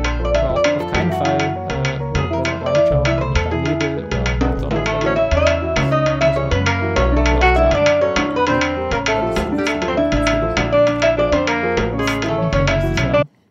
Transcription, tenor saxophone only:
4.76 G#3
4.87 A3
5.06 C#4
5.15 E4
5.35 E4
5.91 D#4
6.21 E4
6.36 C#4
6.50 B3
6.66 A#3
6.97 C#4
7.17 A3
7.42 F#4
7.58 E4
7.77 D4
8.02 C#4
8.37 B3
8.48 C4
8.93 A#3
9.08 A3
9.57 G3
9.68 A3
9.89 C4
9.98 E4
10.17 E4
10.73 D4
11.02 E4
11.17 D4
11.33 C4
11.48 A#3
11.98 G#3
12.29 A3
12.54 C#4
12.68 E4
13.14 D4

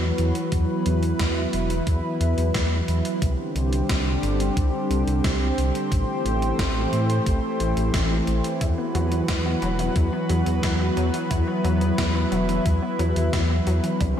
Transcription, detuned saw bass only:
Already playing: E2
0.19 E2
0.52 E2
0.86 E2
1.20 E2
1.53 E1
1.87 E2
2.21 E2
2.38 E2
2.55 E2
2.88 E2
3.22 C2
3.55 C2
3.90 C2
4.23 G1
4.57 C2
4.90 C2
5.07 C2
5.24 C2
5.58 C2
5.92 A1
6.25 A1
6.59 A1
6.93 A2
7.26 A1
7.60 A1
7.77 A1
7.94 A1
8.27 A1
8.61 E2
8.95 E2
9.29 E2
9.62 E1
9.96 E2
10.30 E2
10.46 E2
10.63 E2
10.97 E2
11.31 E2
11.64 E2
11.98 E2
12.32 E1
12.66 E2
12.99 E2
13.16 E2
13.33 E2
13.66 E2
14.01 C2

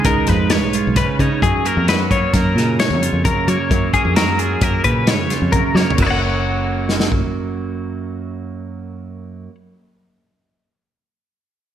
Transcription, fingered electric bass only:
0.05 C#2
0.28 F2
0.63 B1
0.87 B1
1.19 C#3
1.42 F#2
1.77 F2
1.99 F#2
2.34 F#2
2.55 A#2
2.90 F2
3.13 F2
3.48 F#3
3.71 F#2
4.05 F2
4.28 F#2
4.61 F#2
4.85 A#2
5.18 F2
5.42 F2
5.75 F#3
5.99 F#1

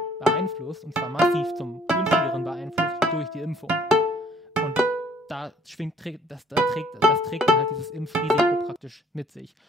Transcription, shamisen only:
Already playing: A4
0.26 A4
1.22 F4
1.89 E4
2.13 E4
2.33 F4
3.02 E4
3.91 A4
4.79 B4
6.57 B4
7.04 A4
7.41 B4
7.48 A4
8.30 A4
8.39 F4

